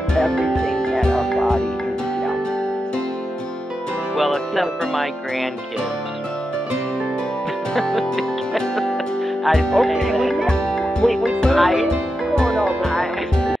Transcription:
Already playing: C4 E4 G4 A4 C5 D5 E5
0.08 F2 C3 F3 A3 C4 D4 F4, bodhran
0.24 A4
0.38 G4, bodhran
0.55 F3 A3 C4 D4 A4, bodhran
0.85 F3 A3 C4 D4 F4, bodhran
1.03 G3 B3 D4 G4, bodhran
1.32 bodhran
1.41 bodhran
1.49 G3 B3 D4 G4, bodhran
1.80 bodhran
1.98 G2 D3 G3 A3 B3 D4 G4
2.28 A4
2.45 G3 A3 B3 D4 G4
2.93 F3 A3 C4 F4 C5
3.38 F3 A3 C4 F4
3.70 B4
3.87 C3 E3 G3 D4 G4 C5
3.97 E5
4.02 D5
4.17 C5
4.33 E3 G3 D4 G4 E5
4.63 E5
4.81 F3 A3 C4 F4 F5
5.28 F3 A3 C4 F4
5.57 A3 C4 F4 C5
5.76 D2 A2 D3 A3 D4 F4 D5
5.90 D5
6.05 F5
6.24 D3 A3 D4 F4 E5
6.53 D3 A3 D4 F4 D5
6.66 C3 C5 D5
6.70 E3 G3 C4 G4
7.00 A4
7.18 E3 G3 C4 G4 B4
7.47 G3 C4 F4 G4
7.65 F2 C3 F3 A3 C4 D4 G4
7.79 A4
7.94 B4
8.12 F3 A3 C4 D4 C5
8.28 A4
8.41 F3 A3 C4 D4
8.51 F4
8.59 G3 B3 D4 G4
9.06 G3 B3 D4 G4
9.54 G3 B3 D4 G4, bodhran
9.72 A4
9.83 bodhran
9.95 D5
10.01 G3 B3 D4 G4 B4, bodhran
10.19 B4
10.31 bodhran
10.41 A4
10.48 G3 C4 E4 G4, bodhran
10.78 bodhran
10.96 G3 C4 E4 G4, bodhran
11.26 C5, bodhran
11.43 A2 E3 A3 C4 E4 E5, bodhran
11.72 D5, bodhran
11.90 E3 A3 C4 E4 C5, bodhran
12.19 B4, bodhran
12.37 F3 A3 C4 F4 A4, bodhran
12.67 C5, bodhran
12.84 F3 A3 C4 F4 C5, bodhran
13.14 bodhran
13.32 G3 B3 D4 G4, bodhran
13.45 A4

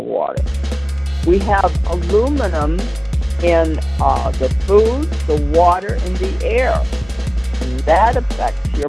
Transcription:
0.37 C#2, kick, closed hi-hat, ride
0.46 snare
0.54 closed hi-hat, ride
0.63 snare
0.72 snare, closed hi-hat, ride
0.89 closed hi-hat, ride
0.98 ride
1.06 closed hi-hat, open hi-hat
1.23 kick, closed hi-hat, ride
1.32 snare
1.40 snare, closed hi-hat, ride
1.50 kick
1.58 C#2, snare, closed hi-hat, ride
1.66 snare
1.75 C#2, kick, closed hi-hat, ride
1.84 snare
1.92 closed hi-hat, ride
2.01 snare
2.09 snare, closed hi-hat, ride
2.19 ride
2.27 closed hi-hat, ride
2.36 snare
2.43 closed hi-hat, ride
2.54 snare
2.61 G#1, kick, closed hi-hat, ride
2.79 snare, closed hi-hat, ride
2.87 snare
2.95 closed hi-hat, ride
3.05 ride
3.13 C#2, kick, closed hi-hat, ride
3.21 snare
3.30 closed hi-hat, ride
3.39 snare
3.47 snare, closed hi-hat, ride
3.65 closed hi-hat, ride
3.74 ride
3.81 closed hi-hat, open hi-hat
3.99 D#2, kick, closed hi-hat, ride
4.08 snare
4.16 C#2, snare, closed hi-hat, ride
4.25 kick
4.33 snare, closed hi-hat, ride
4.42 snare
4.51 C#2, kick, closed hi-hat, ride
4.60 snare
4.68 closed hi-hat, ride
4.77 snare
4.85 snare, closed hi-hat, ride
4.94 ride
5.03 closed hi-hat, ride
5.12 snare
5.20 closed hi-hat, ride
5.29 snare
5.37 kick, closed hi-hat, ride
5.54 snare, closed hi-hat, ride
5.63 snare
5.72 closed hi-hat, ride
5.82 ride
5.89 B1, kick, closed hi-hat, ride
5.97 snare
6.06 closed hi-hat, ride
6.14 snare
6.23 snare, closed hi-hat, ride
6.40 closed hi-hat, ride
6.50 ride
6.58 closed hi-hat, open hi-hat
6.75 kick, closed hi-hat, ride
6.84 snare
6.93 snare, closed hi-hat, ride
7.01 kick
7.09 B1, snare, closed hi-hat, ride
7.19 snare
7.27 B1, kick, closed hi-hat, ride
7.37 snare
7.44 closed hi-hat, ride
7.53 snare
7.61 snare, closed hi-hat, ride
7.70 ride
7.79 closed hi-hat, ride
7.87 snare
7.96 closed hi-hat, ride
8.05 snare
8.13 F#1, kick, closed hi-hat, ride
8.30 snare, closed hi-hat, ride
8.39 snare
8.48 closed hi-hat, ride
8.57 ride
8.65 B1, kick, closed hi-hat, ride
8.74 snare

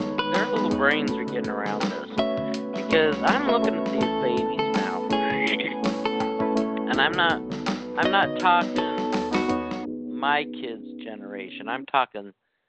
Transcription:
Already playing: D#3 G#3 B3 G#4 B4
0.00 F#1 D#4 C#5, snare
0.19 B4
0.34 snare, closed hi-hat, darbuka tek
0.53 G#3 B3 D#4 B4, snare
0.70 D#2 G#3 B3 D#4 C#5, closed hi-hat
0.91 closed hi-hat
1.06 F#1 A3 C#4 F#4, kick, closed hi-hat
1.11 A4
1.27 closed hi-hat, darbuka dum
1.44 kick, closed hi-hat
1.65 snare, darbuka dum
1.80 snare, closed hi-hat, darbuka tek
2.17 A3 C#4 F#4 C#5 E5, kick, closed hi-hat
2.37 kick, darbuka dum
2.54 closed hi-hat
2.76 snare
2.90 C#2 A3 C#4 F#4 C#5, closed hi-hat
3.12 snare
3.27 snare, closed hi-hat, darbuka tek
3.46 A3 C#4 F#4 B4 E5
3.63 E1 A3 C#4 F#4 C#5, closed hi-hat
3.86 snare
3.98 A1 A3 C#4 E4, kick, closed hi-hat
4.03 A4
4.20 darbuka dum
4.37 kick, closed hi-hat
4.58 A4, darbuka dum
4.74 snare, open hi-hat, darbuka tek
5.09 A3 C#4 E4 G#4 C#5, kick, closed hi-hat
5.30 kick, darbuka dum
5.47 closed hi-hat
5.83 E1 A3 C#4 E4 C#5, snare, open hi-hat
6.05 A4
6.20 kick, closed hi-hat, darbuka tek
6.39 A3 C#4 E4 B4, kick
6.56 E1 A3 C#4 E4 C#5, closed hi-hat
6.91 B1 B3 D#4 F#4, kick, closed hi-hat
6.96 A4
7.13 closed hi-hat, darbuka dum
7.30 kick, closed hi-hat
7.50 snare, darbuka dum
7.66 snare, closed hi-hat, darbuka tek
8.02 B3 D#4 F#4 C#5 D#5, kick, closed hi-hat
8.23 kick, darbuka dum
8.40 closed hi-hat
8.61 snare
8.75 F#1 B3 D#4 F#4 A4 C#5, closed hi-hat
8.98 snare
9.12 D#2, snare, open hi-hat, darbuka tek
9.31 B3 D#4 F#4 B4, snare, open hi-hat
9.48 D#2 B3 D#4 F#4 C#5, closed hi-hat
9.70 B1, snare
9.83 G#1 B3 C#4 D#4 G#4 C#5
9.89 B4

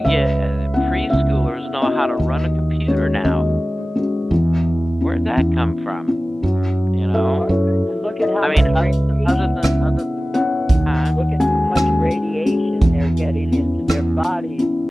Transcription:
0.04 C#2 C#3 E5
0.08 B4
0.74 B3 C#4 E4 F#5
1.10 C#2 B3 C#4 E4 E5
1.82 B3 C#4 E4 F#4 D#5
2.18 D#2 D#3
2.88 G#3 C#4 F#4 C#5
3.24 D#2 G#3 C#4 F#4 D#5
3.95 G#3 C#4 F#4
4.31 E2 E3
5.01 B3 C#4 E4
5.36 E2 B3 C#4 E4
6.07 B3 C#4 E4
6.43 F#2 F#3
7.13 E4 F#4 A4 E5
7.49 F#2 E4 F#4 A4 C#5
8.19 E4 F#4 A4 D#5
8.56 C#2 C#3 B4 E5, kick, closed hi-hat
8.92 closed hi-hat
9.27 B3 C#4 E4 F#5, closed hi-hat
9.62 C#2 B3 C#4 E4 E5, cross-stick, closed hi-hat
9.98 closed hi-hat
10.34 B3 C#4 E4 C#5 F#5, closed hi-hat
10.69 D#2 D#3, kick, closed hi-hat
11.05 closed hi-hat
11.40 G#3 C#4 F#4 G#5, closed hi-hat
11.75 D#2 G#3 C#4 F#4 G#5, cross-stick, closed hi-hat
12.10 closed hi-hat
12.46 G#3 C#4 F#4, closed hi-hat
12.81 E2 E3, kick, closed hi-hat
13.17 closed hi-hat
13.52 B3 C#4 E4, closed hi-hat
13.88 E2 B3 C#4 E4, cross-stick, closed hi-hat
14.23 closed hi-hat
14.58 B3 C#4 E4, closed hi-hat

